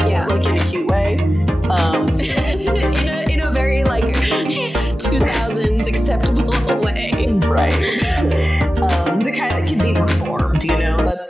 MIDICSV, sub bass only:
0, 0, Header, 1, 2, 480
1, 0, Start_track
1, 0, Time_signature, 4, 2, 24, 8
1, 0, Tempo, 594059
1, 8981, End_track
2, 0, Start_track
2, 0, Title_t, "Sub bass"
2, 0, Program_c, 0, 38
2, 0, Note_on_c, 0, 41, 105
2, 160, Note_off_c, 0, 41, 0
2, 239, Note_on_c, 0, 41, 92
2, 562, Note_off_c, 0, 41, 0
2, 718, Note_on_c, 0, 41, 92
2, 1526, Note_off_c, 0, 41, 0
2, 1918, Note_on_c, 0, 36, 104
2, 2079, Note_off_c, 0, 36, 0
2, 2157, Note_on_c, 0, 36, 88
2, 2480, Note_off_c, 0, 36, 0
2, 2638, Note_on_c, 0, 36, 96
2, 3445, Note_off_c, 0, 36, 0
2, 3838, Note_on_c, 0, 34, 105
2, 3999, Note_off_c, 0, 34, 0
2, 4078, Note_on_c, 0, 34, 88
2, 4401, Note_off_c, 0, 34, 0
2, 4557, Note_on_c, 0, 34, 90
2, 5365, Note_off_c, 0, 34, 0
2, 5758, Note_on_c, 0, 39, 102
2, 5919, Note_off_c, 0, 39, 0
2, 5997, Note_on_c, 0, 39, 91
2, 6320, Note_off_c, 0, 39, 0
2, 6477, Note_on_c, 0, 39, 94
2, 7285, Note_off_c, 0, 39, 0
2, 7678, Note_on_c, 0, 41, 109
2, 7839, Note_off_c, 0, 41, 0
2, 7919, Note_on_c, 0, 41, 93
2, 8241, Note_off_c, 0, 41, 0
2, 8398, Note_on_c, 0, 36, 91
2, 8559, Note_off_c, 0, 36, 0
2, 8637, Note_on_c, 0, 34, 115
2, 8981, Note_off_c, 0, 34, 0
2, 8981, End_track
0, 0, End_of_file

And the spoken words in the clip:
Yeah. but like in a cute way. Um, in a in a very like 2000s acceptable way. Right. um, the kind that can be reformed, you know? That's